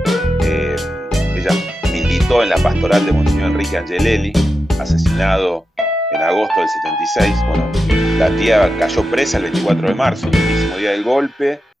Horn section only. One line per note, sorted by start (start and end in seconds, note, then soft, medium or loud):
0.05 0.23 B3 medium
0.05 0.21 D4 medium
0.05 0.22 F#4 medium
0.05 0.23 B4 medium
0.41 1.13 G#3 medium
0.41 1.13 D4 medium
0.41 1.13 F#4 medium
0.41 1.13 G#4 medium
2.20 2.56 B3 medium
2.20 2.56 D4 medium
2.20 2.56 F#4 medium
2.20 2.56 B4 medium
2.91 3.09 G#3 medium
2.91 3.07 D4 medium
2.91 3.08 F#4 medium
2.91 3.09 G#4 medium
3.27 3.99 B3 medium
3.27 3.99 D4 medium
3.27 3.99 F#4 medium
3.27 3.99 B4 loud
5.06 5.42 B3 medium
5.06 5.41 C#4 medium
5.06 5.42 G4 medium
5.06 5.42 B4 medium
7.19 7.78 C4 medium
7.19 7.77 D4 medium
7.19 7.77 G#4 medium
7.19 7.78 C5 loud
7.91 10.22 B3 medium
7.91 10.22 C#4 medium
7.91 10.22 G4 medium
7.91 10.22 B4 medium
10.34 10.64 B3 medium
10.34 10.64 C#4 medium
10.34 10.64 G4 medium
10.34 10.64 B4 medium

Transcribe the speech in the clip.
ella militó en la pastoral de Monseñor Enrique Angelelli, asesinado en agosto del 76. Bueno, la tía cayó presa el 24 de marzo, el mismísimo día del golpe,